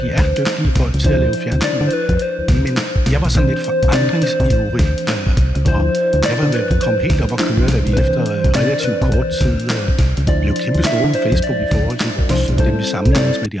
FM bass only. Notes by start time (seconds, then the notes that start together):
0.08 D2
0.18 D2
0.76 C2
0.94 C#2
1.05 D2
1.52 D2
1.62 D3
1.81 D3
2.09 F2
2.39 D2
2.49 D2
3.07 C2
3.25 B1
3.35 C2
3.83 C2
3.93 C3
4.22 C3
4.40 C3
4.69 D2
4.79 D2
5.37 C2
5.56 C#2
5.66 D2
6.14 D2
6.24 D3
6.43 D3
6.71 F2
7.01 D2
7.10 D2
7.68 C2
7.87 B1
7.97 C2
8.45 C2
8.55 C3
8.84 C3
9.02 C3
9.31 D2
9.41 D2
9.99 C2
10.18 C#2
10.28 D2
10.75 D2
10.86 D3
11.04 D3
11.32 F2
11.62 D2
11.72 D2
12.30 C2
12.49 B1
12.58 C2
13.06 C2
13.16 C3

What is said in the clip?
de er dygtige folk til at lave fjernsyn. Men jeg var sådan lidt forandringsivrig, øh, og jeg var ved at komme helt op og køre, da vi efter øh, relativt kort tid øh, blev kæmpestore på Facebook i forhold til vores, øh, dem, vi sammenligner os med de